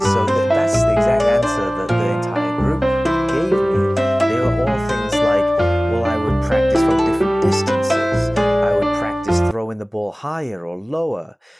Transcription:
Already playing: grand piano G3 G4
0.04 double bass G2, cuban tres B4
0.27 grand piano C4 C5, cuban tres C5
0.50 grand piano E4 E5
0.73 double bass A#1, cuban tres E5
0.96 grand piano G#3 G#4
1.20 cuban tres D5
1.43 grand piano D4 D5, cuban tres C5
1.89 double bass A#2, grand piano F3 F4, cuban tres A#4
2.36 grand piano D4 D5
2.58 double bass C2
2.82 grand piano C4 C5
3.05 grand piano E3 E4, cuban tres C5
3.29 cuban tres C5
3.51 grand piano G3 G4
3.73 double bass G2
3.97 grand piano C4 C5, cuban tres E5
4.20 grand piano E4 E5, cuban tres E5
4.43 double bass A#1
4.67 grand piano G#3 G#4
4.89 cuban tres C5
5.12 grand piano D4 D5, cuban tres D5
5.58 double bass F2, grand piano F3 F4
6.05 grand piano D4 D5
6.27 double bass C2
6.51 grand piano C4 C5
6.74 grand piano E3 E4, cuban tres G4
6.90 cuban tres B4
6.99 cuban tres A4
7.20 grand piano G3 G4
7.43 double bass G2
7.52 cuban tres A4
7.67 grand piano C4 C5, cuban tres B4
7.90 grand piano E4 E5, cuban tres C5
8.12 double bass A#1
8.36 grand piano G#3 G#4, cuban tres D5
8.82 grand piano D4 D5
9.28 double bass F2, grand piano F3 F4

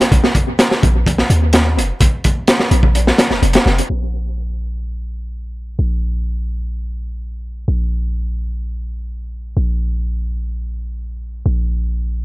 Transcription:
0.00 snare, closed hi-hat
0.12 808-style bass A#1, kick, closed hi-hat
0.24 snare
0.35 kick, closed hi-hat
0.59 snare, closed hi-hat
0.71 snare
0.83 808-style bass A#1, kick, closed hi-hat
1.07 kick, closed hi-hat
1.18 snare
1.30 808-style bass D#2, closed hi-hat
1.53 snare, closed hi-hat
1.77 808-style bass F1, closed hi-hat
2.01 808-style bass A#1, kick, closed hi-hat
2.24 kick, closed hi-hat
2.48 snare, closed hi-hat
2.60 snare
2.71 808-style bass A#1, closed hi-hat
2.83 kick
2.95 closed hi-hat
3.07 snare
3.18 snare, closed hi-hat
3.30 808-style bass F1, snare
3.42 808-style bass F1, closed hi-hat
3.53 snare, closed hi-hat
3.66 808-style bass F1, snare
3.78 closed hi-hat
3.90 808-style bass A#1
5.79 808-style bass A#1
7.68 808-style bass A#1
9.57 808-style bass A#1
11.46 808-style bass A#1

